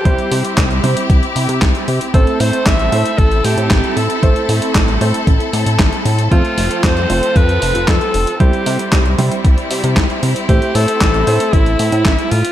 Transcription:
<<
  \new Staff \with { instrumentName = "Alto saxophone" } { \time 4/4 \key a \minor \tempo 4 = 115 g'4 r2. | a'8 c''8 e''4 a'8 g'4 a'8~ | a'4 r2. | f'4 c''4 b'4 a'4 |
g'4. r2 r8 | g'8 a'4. e'4. f'8 | }
  \new Staff \with { instrumentName = "Grand piano" } { \time 4/4 \key a \minor <g c' e' c''>4. <g c' e' c''>8 r2 | <a c' e' c''>4. <a c' e' c''>8 r2 | <a c' e' c''>4. <a c' e' c''>8 r2 | <a c' f' c''>4. <a c' f' c''>8 r2 |
<g c' e' c''>4. <g c' e' c''>8 r2 | <a c' e' c''>4. <a c' e' c''>8 r2 | }
  \new Staff \with { instrumentName = "String section" } { \time 4/4 \key a \minor << { <e' g'>1 | <e' a'>1~ | <e' a'>1 | <f c'>1 |
<c' e'>1~ | <c' e'>1 | } \\ { c'1~ | c'1~ | c'1 | f'1 |
g1 | a1 | } >> }
  \new Staff \with { instrumentName = "Analog synth bass" } { \clef bass \time 4/4 \key a \minor c,16 r16 c16 r16 c,8 c16 r16 c,16 r16 c16 c16 c,16 r16 c16 r16 | a,,16 r16 a,16 r16 a,,8 a,16 r16 a,,8 a,16 a,16 a,,16 r16 a,16 r16 | a,,16 r16 a,16 r16 a,,8 a,16 r16 a,,16 r16 a,16 a,16 a,,16 r16 a,8 | f,16 r16 f,,16 r16 f,8 f,,16 r16 f,8 f,,16 f,,16 f,16 r16 f,,16 r16 |
c,16 r16 c16 r16 c,8 c16 r16 c,16 r16 c16 c16 c,16 r16 c16 r16 | a,,16 r16 a,16 r16 a,,8 a,16 r16 a,,8 a,16 a,16 a,,16 r16 a,16 r16 | }
  \new DrumStaff \with { instrumentName = "Drums" } \drummode { \time 4/4 <hh bd>16 hh16 hho16 hh16 <hc hh bd sn>16 hh16 hho16 hh16 <hh bd>16 hh16 hho16 hh16 <hc hh bd sn>16 hh16 hho16 hh16 | <hh bd>16 hh16 hho16 hh16 <hc hh bd sn>16 hh16 hho16 hh16 <hh bd>16 hh16 hho16 hh16 <hc hh bd sn>16 hh16 hho16 hh16 | <hh bd>16 hh16 hho16 hh16 <hc hh bd sn>16 hh16 hho16 hh16 <hh bd>16 hh16 hho16 hh16 <hc hh bd sn>16 hh16 hho16 hh16 | <hh bd>16 hh16 hho16 hh16 <hc hh bd sn>16 hh16 hho16 hh16 <hh bd>16 hh16 hho16 hh16 <hc hh bd sn>16 hh16 hho16 hh16 |
<hh bd>16 hh16 hho16 hh16 <hc hh bd sn>16 hh16 hho16 hh16 <hh bd>16 hh16 hho16 hh16 <hc hh bd sn>16 hh16 hho16 hh16 | <hh bd>16 hh16 hho16 hh16 <hc hh bd sn>16 hh16 hho16 hh16 <hh bd>16 hh16 hho16 hh16 <hc hh bd sn>16 hh16 hho16 hh16 | }
>>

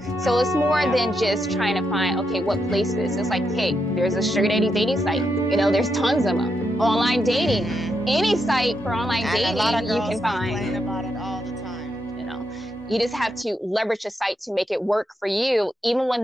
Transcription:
<<
  \new Staff \with { instrumentName = "String section" } { \time 6/8 \key b \minor \tempo 4. = 47 << { a'2.~ | a'2. | a'2. | cis''2. |
cis''2. | } \\ { <fis cis''>2.~ | <fis cis''>2. | <b d'>2.~ | <b d'>2. |
<b d'>2. | } >> }
  \new Staff \with { instrumentName = "Felt piano" } { \time 6/8 \key b \minor fis,16 fis16 a'16 cis'16 fis16 a'8 fis16 a'16 cis'16 fis16 a'16 | fis,16 fis16 a'16 cis'16 fis16 a'16 cis16 fis16 a'16 cis'16 fis16 a'16 | fis,16 b16 a'16 d'16 b16 a'16 fis16 b16 a'16 d'16 b16 a'16 | b,,16 b16 cis''16 d'16 b16 cis''16 fis,16 b16 cis''16 d'16 b16 cis''16 |
<b,, b, b d' cis''>2. | }
  \new Staff \with { instrumentName = "Cello" } { \time 6/8 \key b \minor fis'4. d'8 cis'4 | b4. a4. | d'4. b8 a4 | gis4. fis4. |
b2. | }
>>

